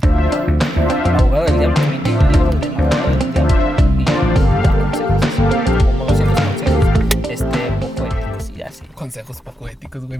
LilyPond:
<<
  \new Staff \with { instrumentName = "Analog polysynth" } { \time 4/4 \key d \minor \tempo 4 = 104 <d' f' c'' e''>8. r8 <d' e' f' c'' e''>8. r8 <d' f' c'' d''>8 r8 <d' f' c'' e''>8~ | <d' f' c'' e''>16 r8 <d' f' c'' d''>8 r8 <d' f' c'' d'' e''>8. r8 <d' f' c'' d''>8 <bes g' a' f''>8~ | <bes g' a' f''>4 r16 <bes g' a' f''>8. r8 <bes g' a' f''>8 r8 <bes g' a' f''>8 | r8. <c' g' a' e''>8 r8 <c' g' a' e''>8. r8 <c' g' a' c''>8 r8 | }
  \new Staff \with { instrumentName = "Clean electric guitar" } { \time 4/4 \key d \minor d'16 r16 d'16 r8. c'16 c'16 r8 d'16 r8. c'16 r16 | d'16 r16 d'16 r8. c'16 c'16 r8 d'16 r8. c'16 r16 | g16 r16 d'16 r8. c'16 c'16 r8 d'16 r8. c'16 r16 | a16 r16 d'16 r8. c'16 c'16 r8 a16 r8. c'16 r16 | }
  \new Staff \with { instrumentName = "String machine" } { \time 4/4 \key d \minor << { e''1~ | e''2.~ e''8 g'8~ | g'1~ | g'1 | } \\ { <d f c'>1~ | <d f c'>2.~ <d f c'>8 <bes a'>8~ | <bes a'>1 | <e a c'>1 | } >> }
  \new Staff \with { instrumentName = "Slap bass" } { \clef bass \time 4/4 \key d \minor d,8 r16 d,16 r16 d,16 r16 f,16 r8 d,8 d16 r16 a,16 cis,16 | d,8 r16 d,16 r16 c,16 r16 d,16 r8 c,8 r16 a,,16 g,,16 fis,,16 | g,,8 r16 g,,16 r16 g,,16 r16 bes,,16 r8 g,,8 g,16 r16 d,16 aes,,16 | a,,8 r16 a,,16 r16 g,,16 r16 a,,16 a,16 g,16 r16 e,16 r16 a,16 r16 aes,,16 | }
  \new DrumStaff \with { instrumentName = "Drums" } \drummode { \time 4/4 <hh bd>8 hh8 <hc hh sn>8 hh16 hh16 <hh bd>8 hh8 <hc hh sn>8 hho16 bd16 | <hh bd>8 hh8 <hc hh sn>8 hh16 hh16 <hh bd>8 <hh bd>8 <hc hh sn>8 <hho bd>8 | <hh bd>8 hh8 <hc hh sn>8 hh16 hh16 <hh bd>8 hh8 <hc hh sn>8 hho16 bd16 | <hh bd>8 hh8 <hc hh sn>8 hho16 hh16 <hh bd>8 <hh bd>16 hh16 <hc hh sn>8 <hho bd>8 | }
>>